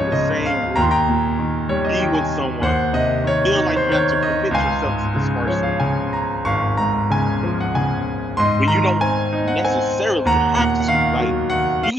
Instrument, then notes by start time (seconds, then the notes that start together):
grand piano
Already playing: C#2 G#2 C#3 F3 C#5 D#5 F5 G#5
0.12 C#3 D#5
0.46 F5
0.76 D#2 G5 A#5
0.81 C6
0.91 G5 A#5
1.08 A#2
1.39 D#3
1.69 G3 C#5
1.85 D#5
1.99 D#3 G5
2.14 G#5
2.61 D#2 C5 F#5
2.93 C3 D#5
3.24 D#3 C#5
3.55 D#4
3.76 C5
3.88 D#3 C#5
4.23 D#5
4.51 C#2 F5 G#5
4.84 G#2
5.16 C#3
5.47 F3 C#5
5.63 F5
5.80 C#3 G#5
6.13 A#5
6.45 G#1 F5 C#6
6.77 G#2 A#5
7.10 C#3 G#5
7.43 F3
7.61 F#5
7.75 C#3 G#5
8.37 G#2 D#5 C6
8.68 D#3 A#5
9.01 C4 G#5
9.33 D#4
9.48 F#5
9.64 C4 G#5
10.25 D#2 F#5 A#5
10.55 A#2 F#5
10.80 F#5
10.88 D#3 F5
11.19 F#3
11.50 D#3 F#5
11.83 F5